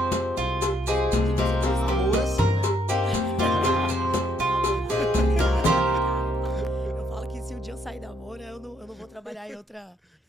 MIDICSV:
0, 0, Header, 1, 6, 480
1, 0, Start_track
1, 0, Key_signature, -3, "minor"
1, 0, Tempo, 502513
1, 1555, Time_signature, 4, 2, 24, 8
1, 9383, End_track
2, 0, Start_track
2, 0, Title_t, "Cuban tres"
2, 0, Program_c, 0, 25
2, 0, Note_on_c, 0, 72, 72
2, 341, Note_off_c, 0, 72, 0
2, 357, Note_on_c, 0, 65, 84
2, 822, Note_off_c, 0, 65, 0
2, 840, Note_on_c, 0, 68, 83
2, 1304, Note_off_c, 0, 68, 0
2, 1325, Note_on_c, 0, 70, 82
2, 1786, Note_off_c, 0, 70, 0
2, 1802, Note_on_c, 0, 67, 73
2, 2032, Note_off_c, 0, 67, 0
2, 2043, Note_on_c, 0, 75, 74
2, 2272, Note_off_c, 0, 75, 0
2, 2282, Note_on_c, 0, 70, 75
2, 2745, Note_off_c, 0, 70, 0
2, 2765, Note_on_c, 0, 67, 75
2, 3226, Note_off_c, 0, 67, 0
2, 3242, Note_on_c, 0, 65, 88
2, 3472, Note_off_c, 0, 65, 0
2, 3483, Note_on_c, 0, 65, 88
2, 3712, Note_off_c, 0, 65, 0
2, 3723, Note_on_c, 0, 72, 75
2, 4185, Note_off_c, 0, 72, 0
2, 4202, Note_on_c, 0, 65, 86
2, 4665, Note_off_c, 0, 65, 0
2, 4679, Note_on_c, 0, 68, 78
2, 5143, Note_off_c, 0, 68, 0
2, 5159, Note_on_c, 0, 70, 77
2, 5390, Note_off_c, 0, 70, 0
2, 5398, Note_on_c, 0, 60, 84
2, 5404, Note_on_c, 0, 67, 67
2, 5407, Note_on_c, 0, 70, 94
2, 8680, Note_off_c, 0, 60, 0
2, 8682, Note_off_c, 0, 67, 0
2, 8689, Note_off_c, 0, 70, 0
2, 9383, End_track
3, 0, Start_track
3, 0, Title_t, "Steel-string acoustic guitar"
3, 0, Program_c, 1, 25
3, 0, Note_on_c, 1, 48, 72
3, 0, Note_on_c, 1, 53, 74
3, 0, Note_on_c, 1, 56, 77
3, 0, Note_on_c, 1, 60, 78
3, 0, Note_on_c, 1, 67, 81
3, 586, Note_off_c, 1, 48, 0
3, 590, Note_off_c, 1, 53, 0
3, 592, Note_off_c, 1, 56, 0
3, 603, Note_off_c, 1, 60, 0
3, 606, Note_off_c, 1, 67, 0
3, 834, Note_on_c, 1, 67, 76
3, 842, Note_on_c, 1, 60, 69
3, 845, Note_on_c, 1, 56, 61
3, 850, Note_on_c, 1, 53, 56
3, 1065, Note_off_c, 1, 67, 0
3, 1069, Note_off_c, 1, 60, 0
3, 1070, Note_off_c, 1, 53, 0
3, 1070, Note_off_c, 1, 56, 0
3, 1082, Note_on_c, 1, 53, 55
3, 1089, Note_on_c, 1, 56, 55
3, 1091, Note_on_c, 1, 60, 57
3, 1095, Note_on_c, 1, 67, 56
3, 1309, Note_off_c, 1, 53, 0
3, 1312, Note_off_c, 1, 67, 0
3, 1313, Note_off_c, 1, 56, 0
3, 1314, Note_off_c, 1, 60, 0
3, 1323, Note_on_c, 1, 67, 74
3, 1327, Note_on_c, 1, 60, 73
3, 1332, Note_on_c, 1, 56, 62
3, 1334, Note_on_c, 1, 53, 63
3, 1550, Note_off_c, 1, 67, 0
3, 1551, Note_off_c, 1, 60, 0
3, 1554, Note_off_c, 1, 56, 0
3, 1555, Note_off_c, 1, 53, 0
3, 1560, Note_on_c, 1, 48, 72
3, 1569, Note_on_c, 1, 51, 67
3, 1574, Note_on_c, 1, 58, 76
3, 1578, Note_on_c, 1, 60, 77
3, 1583, Note_on_c, 1, 67, 82
3, 2508, Note_off_c, 1, 48, 0
3, 2513, Note_off_c, 1, 51, 0
3, 2515, Note_off_c, 1, 58, 0
3, 2523, Note_off_c, 1, 60, 0
3, 2527, Note_off_c, 1, 67, 0
3, 2757, Note_on_c, 1, 67, 73
3, 2762, Note_on_c, 1, 60, 72
3, 2768, Note_on_c, 1, 58, 68
3, 2770, Note_on_c, 1, 51, 62
3, 2985, Note_off_c, 1, 51, 0
3, 2987, Note_off_c, 1, 67, 0
3, 2989, Note_off_c, 1, 58, 0
3, 2989, Note_off_c, 1, 60, 0
3, 2996, Note_on_c, 1, 51, 49
3, 3001, Note_on_c, 1, 58, 49
3, 3004, Note_on_c, 1, 60, 54
3, 3007, Note_on_c, 1, 67, 57
3, 3226, Note_off_c, 1, 51, 0
3, 3226, Note_off_c, 1, 67, 0
3, 3229, Note_off_c, 1, 58, 0
3, 3230, Note_off_c, 1, 60, 0
3, 3237, Note_on_c, 1, 67, 74
3, 3242, Note_on_c, 1, 60, 70
3, 3247, Note_on_c, 1, 58, 65
3, 3251, Note_on_c, 1, 51, 69
3, 3467, Note_off_c, 1, 67, 0
3, 3469, Note_off_c, 1, 60, 0
3, 3472, Note_off_c, 1, 58, 0
3, 3474, Note_off_c, 1, 51, 0
3, 3478, Note_on_c, 1, 48, 74
3, 3485, Note_on_c, 1, 53, 70
3, 3487, Note_on_c, 1, 56, 80
3, 3493, Note_on_c, 1, 60, 74
3, 3498, Note_on_c, 1, 67, 81
3, 4427, Note_off_c, 1, 48, 0
3, 4431, Note_off_c, 1, 53, 0
3, 4432, Note_off_c, 1, 56, 0
3, 4435, Note_off_c, 1, 60, 0
3, 4437, Note_off_c, 1, 67, 0
3, 4679, Note_on_c, 1, 67, 67
3, 4686, Note_on_c, 1, 60, 64
3, 4690, Note_on_c, 1, 56, 69
3, 4692, Note_on_c, 1, 53, 65
3, 4902, Note_off_c, 1, 53, 0
3, 4908, Note_off_c, 1, 56, 0
3, 4908, Note_off_c, 1, 67, 0
3, 4911, Note_off_c, 1, 60, 0
3, 4914, Note_on_c, 1, 53, 50
3, 4919, Note_on_c, 1, 56, 54
3, 4923, Note_on_c, 1, 60, 54
3, 4928, Note_on_c, 1, 67, 60
3, 5144, Note_off_c, 1, 67, 0
3, 5145, Note_off_c, 1, 53, 0
3, 5148, Note_off_c, 1, 56, 0
3, 5150, Note_off_c, 1, 60, 0
3, 5156, Note_on_c, 1, 67, 71
3, 5162, Note_on_c, 1, 60, 71
3, 5168, Note_on_c, 1, 56, 62
3, 5170, Note_on_c, 1, 53, 59
3, 5386, Note_off_c, 1, 67, 0
3, 5389, Note_off_c, 1, 60, 0
3, 5392, Note_off_c, 1, 56, 0
3, 5394, Note_off_c, 1, 53, 0
3, 5397, Note_on_c, 1, 48, 70
3, 5402, Note_on_c, 1, 51, 78
3, 5408, Note_on_c, 1, 58, 74
3, 5410, Note_on_c, 1, 60, 81
3, 5417, Note_on_c, 1, 67, 83
3, 8740, Note_off_c, 1, 48, 0
3, 8745, Note_off_c, 1, 51, 0
3, 8751, Note_off_c, 1, 58, 0
3, 8753, Note_off_c, 1, 60, 0
3, 8760, Note_off_c, 1, 67, 0
3, 9383, End_track
4, 0, Start_track
4, 0, Title_t, "Upright bass"
4, 0, Program_c, 2, 32
4, 0, Note_on_c, 2, 41, 92
4, 290, Note_off_c, 2, 41, 0
4, 357, Note_on_c, 2, 36, 100
4, 1038, Note_off_c, 2, 36, 0
4, 1073, Note_on_c, 2, 36, 98
4, 2212, Note_off_c, 2, 36, 0
4, 2274, Note_on_c, 2, 43, 98
4, 2957, Note_off_c, 2, 43, 0
4, 2993, Note_on_c, 2, 41, 96
4, 4132, Note_off_c, 2, 41, 0
4, 4193, Note_on_c, 2, 36, 91
4, 4641, Note_off_c, 2, 36, 0
4, 4672, Note_on_c, 2, 34, 66
4, 4897, Note_off_c, 2, 34, 0
4, 4914, Note_on_c, 2, 36, 98
4, 5339, Note_off_c, 2, 36, 0
4, 5392, Note_on_c, 2, 36, 95
4, 8673, Note_off_c, 2, 36, 0
4, 9383, End_track
5, 0, Start_track
5, 0, Title_t, "Muted steel-string acoustic guitar strokes"
5, 599, Note_on_c, 9, 29, 62
5, 695, Note_off_c, 9, 29, 0
5, 2523, Note_on_c, 9, 29, 63
5, 2619, Note_off_c, 9, 29, 0
5, 4444, Note_on_c, 9, 29, 59
5, 4540, Note_off_c, 9, 29, 0
5, 9383, End_track
6, 0, Start_track
6, 0, Title_t, "Drums"
6, 113, Note_on_c, 9, 63, 86
6, 114, Note_on_c, 9, 70, 67
6, 115, Note_on_c, 9, 56, 80
6, 208, Note_off_c, 9, 63, 0
6, 209, Note_off_c, 9, 70, 0
6, 211, Note_off_c, 9, 56, 0
6, 352, Note_on_c, 9, 63, 34
6, 352, Note_on_c, 9, 70, 27
6, 448, Note_off_c, 9, 63, 0
6, 448, Note_off_c, 9, 70, 0
6, 588, Note_on_c, 9, 70, 74
6, 595, Note_on_c, 9, 56, 107
6, 597, Note_on_c, 9, 63, 32
6, 684, Note_off_c, 9, 70, 0
6, 690, Note_off_c, 9, 56, 0
6, 693, Note_off_c, 9, 63, 0
6, 829, Note_on_c, 9, 70, 67
6, 838, Note_on_c, 9, 63, 35
6, 924, Note_off_c, 9, 70, 0
6, 934, Note_off_c, 9, 63, 0
6, 1068, Note_on_c, 9, 70, 68
6, 1080, Note_on_c, 9, 56, 75
6, 1080, Note_on_c, 9, 63, 90
6, 1164, Note_off_c, 9, 70, 0
6, 1175, Note_off_c, 9, 63, 0
6, 1176, Note_off_c, 9, 56, 0
6, 1310, Note_on_c, 9, 70, 30
6, 1318, Note_on_c, 9, 56, 70
6, 1322, Note_on_c, 9, 63, 85
6, 1405, Note_off_c, 9, 70, 0
6, 1413, Note_off_c, 9, 56, 0
6, 1417, Note_off_c, 9, 63, 0
6, 1550, Note_on_c, 9, 70, 72
6, 1561, Note_on_c, 9, 56, 106
6, 1567, Note_on_c, 9, 63, 35
6, 1645, Note_off_c, 9, 70, 0
6, 1656, Note_off_c, 9, 56, 0
6, 1662, Note_off_c, 9, 63, 0
6, 1796, Note_on_c, 9, 56, 70
6, 1799, Note_on_c, 9, 63, 36
6, 1892, Note_off_c, 9, 56, 0
6, 1895, Note_off_c, 9, 63, 0
6, 2035, Note_on_c, 9, 70, 63
6, 2037, Note_on_c, 9, 56, 74
6, 2039, Note_on_c, 9, 63, 85
6, 2130, Note_off_c, 9, 70, 0
6, 2133, Note_off_c, 9, 56, 0
6, 2134, Note_off_c, 9, 63, 0
6, 2276, Note_on_c, 9, 56, 73
6, 2276, Note_on_c, 9, 70, 27
6, 2282, Note_on_c, 9, 63, 34
6, 2282, Note_on_c, 9, 64, 82
6, 2372, Note_off_c, 9, 56, 0
6, 2372, Note_off_c, 9, 70, 0
6, 2378, Note_off_c, 9, 63, 0
6, 2378, Note_off_c, 9, 64, 0
6, 2515, Note_on_c, 9, 70, 75
6, 2519, Note_on_c, 9, 56, 110
6, 2521, Note_on_c, 9, 63, 30
6, 2611, Note_off_c, 9, 70, 0
6, 2614, Note_off_c, 9, 56, 0
6, 2617, Note_off_c, 9, 63, 0
6, 2758, Note_on_c, 9, 70, 66
6, 2759, Note_on_c, 9, 63, 38
6, 2853, Note_off_c, 9, 70, 0
6, 2855, Note_off_c, 9, 63, 0
6, 2990, Note_on_c, 9, 63, 91
6, 2999, Note_on_c, 9, 56, 72
6, 3000, Note_on_c, 9, 70, 72
6, 3086, Note_off_c, 9, 63, 0
6, 3094, Note_off_c, 9, 56, 0
6, 3095, Note_off_c, 9, 70, 0
6, 3235, Note_on_c, 9, 63, 86
6, 3238, Note_on_c, 9, 70, 30
6, 3330, Note_off_c, 9, 63, 0
6, 3334, Note_off_c, 9, 70, 0
6, 3471, Note_on_c, 9, 56, 102
6, 3478, Note_on_c, 9, 70, 72
6, 3481, Note_on_c, 9, 63, 34
6, 3567, Note_off_c, 9, 56, 0
6, 3574, Note_off_c, 9, 70, 0
6, 3576, Note_off_c, 9, 63, 0
6, 3712, Note_on_c, 9, 70, 55
6, 3716, Note_on_c, 9, 63, 33
6, 3808, Note_off_c, 9, 70, 0
6, 3811, Note_off_c, 9, 63, 0
6, 3951, Note_on_c, 9, 56, 79
6, 3955, Note_on_c, 9, 63, 88
6, 3957, Note_on_c, 9, 70, 63
6, 4047, Note_off_c, 9, 56, 0
6, 4051, Note_off_c, 9, 63, 0
6, 4052, Note_off_c, 9, 70, 0
6, 4194, Note_on_c, 9, 70, 26
6, 4195, Note_on_c, 9, 63, 38
6, 4289, Note_off_c, 9, 70, 0
6, 4290, Note_off_c, 9, 63, 0
6, 4430, Note_on_c, 9, 56, 110
6, 4436, Note_on_c, 9, 70, 73
6, 4440, Note_on_c, 9, 63, 30
6, 4525, Note_off_c, 9, 56, 0
6, 4532, Note_off_c, 9, 70, 0
6, 4535, Note_off_c, 9, 63, 0
6, 4675, Note_on_c, 9, 70, 64
6, 4683, Note_on_c, 9, 63, 35
6, 4770, Note_off_c, 9, 70, 0
6, 4779, Note_off_c, 9, 63, 0
6, 4910, Note_on_c, 9, 56, 68
6, 4916, Note_on_c, 9, 63, 90
6, 4917, Note_on_c, 9, 70, 67
6, 5005, Note_off_c, 9, 56, 0
6, 5011, Note_off_c, 9, 63, 0
6, 5012, Note_off_c, 9, 70, 0
6, 5147, Note_on_c, 9, 56, 68
6, 5147, Note_on_c, 9, 60, 72
6, 5155, Note_on_c, 9, 70, 31
6, 5156, Note_on_c, 9, 63, 83
6, 5243, Note_off_c, 9, 56, 0
6, 5243, Note_off_c, 9, 60, 0
6, 5251, Note_off_c, 9, 63, 0
6, 5251, Note_off_c, 9, 70, 0
6, 5387, Note_on_c, 9, 61, 99
6, 5396, Note_on_c, 9, 70, 98
6, 5398, Note_on_c, 9, 64, 96
6, 5483, Note_off_c, 9, 61, 0
6, 5491, Note_off_c, 9, 70, 0
6, 5493, Note_off_c, 9, 64, 0
6, 9383, End_track
0, 0, End_of_file